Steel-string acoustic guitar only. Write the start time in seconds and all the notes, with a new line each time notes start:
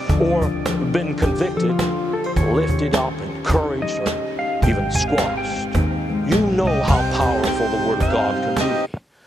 Already playing: G4
0.09 D3 F3 D4 F4 A4
0.43 D4
0.66 F3
1.01 D4
1.23 D4
1.39 F4
1.55 F3
1.81 D4
2.12 D4
2.24 F4
2.37 D#3 G4
2.70 C#4
2.94 G3
3.26 C#4
3.51 D#4
3.82 G3
4.07 C#4
4.40 G4
4.63 G#2 G4
4.97 C4
5.19 G#3
5.52 C4
5.77 D#4
6.10 G#3
6.33 G#2
6.67 A#2
6.89 C3 G3 C4 D#4 G4
7.22 C4
7.47 D#4
7.79 G4
8.03 G2
8.36 G4
8.59 C4